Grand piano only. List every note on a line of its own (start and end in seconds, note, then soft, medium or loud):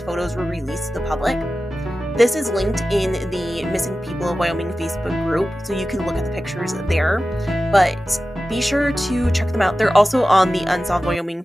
0.08 0.32 G#3 medium
0.08 0.33 G#4 medium
0.08 0.33 B4 medium
0.38 0.50 E3 medium
0.38 0.50 E4 medium
0.38 0.50 E5 medium
0.67 0.91 A3 medium
0.67 0.92 A4 medium
0.67 0.92 C#5 medium
0.97 1.21 G#3 medium
0.97 1.21 G#4 medium
0.97 1.21 B4 medium
1.26 1.38 E3 medium
1.26 1.38 E4 loud
1.26 1.38 E5 loud
1.41 1.65 G#3 medium
1.41 1.65 G#4 medium
1.41 1.66 B4 medium
1.71 1.82 D3 medium
1.71 1.83 D4 medium
1.71 1.83 D5 medium
1.85 1.97 F#3 medium
1.85 1.97 F#4 medium
1.85 1.98 A4 medium
2.00 2.12 D3 medium
2.00 2.12 D4 medium
2.00 2.12 D5 medium
2.15 2.39 G#3 medium
2.15 2.39 G#4 medium
2.15 2.39 B4 medium
2.44 2.68 G#3 medium
2.44 2.69 G#4 medium
2.44 2.69 B4 medium
2.74 2.98 E3 loud
2.74 2.98 E4 loud
2.74 2.98 E5 loud
3.03 3.27 A3 medium
3.03 3.28 A4 medium
3.03 3.28 C#5 medium
3.33 3.57 G#3 medium
3.33 3.57 G#4 medium
3.33 3.57 B4 medium
3.62 3.74 E3 medium
3.62 3.75 E4 medium
3.62 3.75 E5 loud
3.77 4.01 G#3 medium
3.77 4.01 G#4 medium
3.77 4.02 B4 medium
4.07 4.19 D3 medium
4.07 4.19 D4 medium
4.07 4.19 D5 medium
4.21 4.33 F#3 medium
4.21 4.33 F#4 medium
4.21 4.34 A4 medium
4.36 4.48 D3 medium
4.36 4.48 D4 medium
4.36 4.48 D5 medium
4.51 4.75 G#3 medium
4.51 4.75 G#4 medium
4.51 4.75 B4 medium
4.81 5.05 G#3 medium
4.81 5.05 G#4 medium
4.81 5.05 B4 medium
5.10 5.34 E3 loud
5.10 5.34 E4 loud
5.10 5.34 E5 medium
5.40 5.64 A3 medium
5.40 5.64 A4 medium
5.40 5.64 C#5 medium
5.70 5.94 G#3 medium
5.70 5.94 G#4 medium
5.70 5.94 B4 medium
5.99 6.11 E3 medium
5.99 6.11 E4 loud
5.99 6.11 E5 loud
6.14 6.38 G#3 medium
6.14 6.38 G#4 medium
6.14 6.38 B4 medium
6.44 6.56 D3 medium
6.44 6.56 D4 medium
6.44 6.56 D5 medium
6.59 6.70 F#3 medium
6.59 6.70 F#4 medium
6.59 6.71 A4 medium
6.74 6.85 D3 medium
6.74 6.85 D4 medium
6.74 6.86 D5 medium
6.88 7.12 G#3 medium
6.88 7.12 G#4 medium
6.88 7.12 B4 medium
7.18 7.42 G#3 medium
7.18 7.42 G#4 medium
7.18 7.42 B4 medium
7.47 7.71 E3 loud
7.47 7.71 E4 loud
7.47 7.71 E5 loud
7.76 8.00 A3 medium
7.76 8.01 A4 medium
7.76 8.01 C#5 medium
8.06 8.30 G#3 medium
8.06 8.30 G#4 medium
8.06 8.31 B4 medium
8.35 8.48 E3 medium
8.35 8.48 E4 medium
8.35 8.48 E5 medium
8.50 8.74 G#3 medium
8.50 8.75 G#4 medium
8.50 8.75 B4 medium
8.80 8.92 D3 medium
8.80 8.92 D4 medium
8.80 8.92 D5 medium
8.94 9.07 F#3 medium
8.94 9.07 F#4 medium
8.94 9.07 A4 medium
9.09 9.21 D3 medium
9.09 9.22 D4 medium
9.09 9.22 D5 medium
9.24 9.48 G#3 medium
9.24 9.48 G#4 medium
9.24 9.49 B4 medium
9.53 9.78 G#3 medium
9.53 9.78 G#4 medium
9.53 9.78 B4 medium
9.83 9.95 E3 loud
9.83 9.95 E4 medium
9.83 9.96 E5 loud
10.13 10.37 A3 medium
10.13 10.37 A4 medium
10.13 10.38 C#5 medium
10.43 10.67 E3 loud
10.43 10.67 E4 medium
10.43 10.67 E5 medium
10.73 10.97 G#3 medium
10.73 10.97 G#4 medium
10.73 10.97 B4 medium
11.03 11.14 D3 loud
11.03 11.15 D4 loud
11.03 11.15 D5 loud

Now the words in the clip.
photos were released to the public. This is linked in the Missing People of Wyoming Facebook group, so you can look at the pictures there. But be sure to check them out. They're also on the Unsolved Wyoming